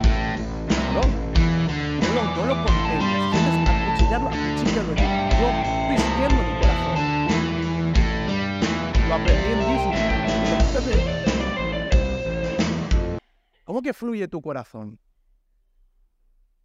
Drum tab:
CC |----------------|----------------|----------------|----------------|
HH |o-o-o-o-o-o-o-o-|o-o-o-o-o-o-o-o-|o-o-o-o-o-o-o-o-|o-o-o-o-o-o-----|
SD |----o-------o---|----o-------o---|----o-------o---|----o-------o-oo|
BD |o-----o-o-------|o-----o-o-----o-|o-----o-o-------|o-----o-o----o--|

CC |x---------------|
HH |----o---o---o---|
SD |----o------oo---|
BD |o-o-----o-----o-|